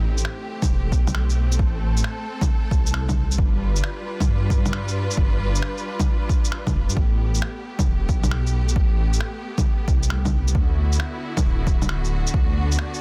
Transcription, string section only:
0.00 3.35 A3 medium
0.00 3.35 C4 medium
0.00 1.58 G4 medium
1.59 3.37 A4 medium
3.38 6.93 G3 medium
3.38 6.93 D4 medium
3.38 6.93 F4 medium
3.38 6.93 B4 medium
6.97 10.51 A3 medium
6.97 13.01 B3 medium
6.97 10.51 G4 medium
10.55 13.01 D3 medium
10.55 12.32 E4 medium
10.55 13.01 F#4 medium
12.34 13.01 D4 medium

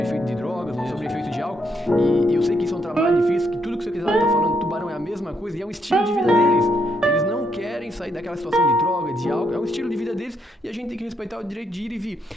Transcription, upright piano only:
0.00 1.86 B2 soft
0.00 1.86 F#3 soft
0.00 1.87 A3 soft
0.00 1.88 D#4 soft
0.00 1.88 C#5 medium
0.00 1.60 D#5 soft
0.78 1.29 A5 soft
1.06 1.52 F#5 soft
1.32 1.65 F5 soft
1.60 1.97 D#5 soft
1.86 6.23 A#2 soft
1.86 6.24 F3 soft
1.86 4.03 G#3 soft
1.91 6.29 C#4 soft
1.91 4.06 A#4 medium
4.05 6.25 G#3 soft
4.05 6.26 A#3 soft
4.05 6.27 D#4 soft
4.05 6.27 A#4 soft
6.24 10.25 A#2 soft
6.24 9.21 F3 soft
6.24 10.25 G#3 soft
6.24 10.25 D4 soft
6.29 10.25 A#4 medium
9.22 10.25 F3 soft
9.22 10.25 A#3 soft
9.22 10.25 G#4 soft

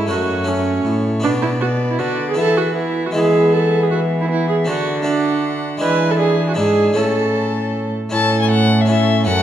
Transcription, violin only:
0.10 0.47 C#5 medium
0.48 1.25 C#5 medium
1.23 1.61 D5 medium
1.62 1.99 D5 medium
2.00 2.39 D5 medium
2.38 2.75 E5 medium
2.76 3.13 E5 medium
3.14 4.27 E5 medium
4.29 4.69 E5 medium
4.67 5.05 F#5 medium
5.05 5.80 F#5 medium
5.81 6.18 G#5 medium
6.19 6.56 G#5 medium
6.57 6.97 G#5 medium
6.95 7.93 A5 medium
8.13 8.39 A5 loud
8.41 8.50 G#5 medium
8.51 8.82 F#5 loud
8.81 8.88 E5 medium
8.88 9.26 E5 loud
9.26 9.42 F#5 loud

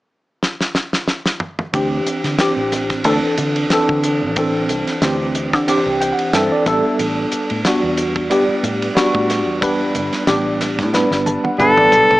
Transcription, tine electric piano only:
1.73 2.35 E3 medium
1.73 2.36 C4 medium
1.73 2.36 D4 medium
1.73 2.36 G4 medium
2.39 3.01 E3 medium
2.39 3.02 C4 medium
2.39 3.02 D4 medium
2.39 3.02 G4 medium
3.05 3.67 E3 medium
3.05 3.68 C4 medium
3.05 3.68 D4 medium
3.05 3.68 A4 medium
3.71 4.33 E3 medium
3.71 4.33 C4 medium
3.71 4.34 D4 medium
3.71 4.34 A4 loud
4.37 4.99 E3 medium
4.37 4.99 C4 medium
4.37 4.99 D4 medium
4.37 5.00 A4 medium
5.02 5.64 E3 medium
5.02 5.65 C4 medium
5.02 5.65 D4 medium
5.02 5.65 G4 medium
5.67 6.30 E3 medium
5.67 6.30 C4 medium
5.67 6.31 D4 medium
5.67 6.31 G4 medium
6.01 6.11 G5 medium
6.12 6.33 F#5 medium
6.34 6.67 E3 medium
6.34 6.67 C4 medium
6.34 6.66 D4 medium
6.34 6.66 A4 medium
6.34 6.51 E5 medium
6.52 6.66 D5 medium
6.66 7.59 G3 medium
6.66 7.60 B3 medium
6.66 7.60 D4 medium
6.66 7.60 A4 medium
6.66 6.97 E5 medium
7.65 8.27 G3 medium
7.65 8.27 B3 medium
7.65 8.28 D4 medium
7.65 8.28 F#4 medium
8.30 8.92 G3 medium
8.30 8.92 B3 medium
8.30 8.93 D4 medium
8.30 8.93 G4 medium
8.95 9.58 G3 medium
8.95 9.58 B3 medium
8.95 9.58 D4 medium
8.95 9.58 F#4 loud
9.61 10.23 G3 medium
9.61 10.24 B3 medium
9.61 10.24 D4 medium
9.61 10.24 B4 medium
10.27 10.89 G3 medium
10.27 10.90 B3 medium
10.27 10.90 D4 medium
10.27 10.90 G4 medium
10.93 11.55 G3 medium
10.93 11.55 B3 medium
10.93 11.56 D4 medium
10.93 11.56 B4 medium
11.26 11.43 A5 medium
11.44 11.58 F#5 medium
11.58 12.20 G3 medium
11.58 12.20 B3 medium
11.58 12.20 D4 medium
11.58 12.20 B4 medium
11.58 11.76 E5 medium
11.78 12.20 D5 medium

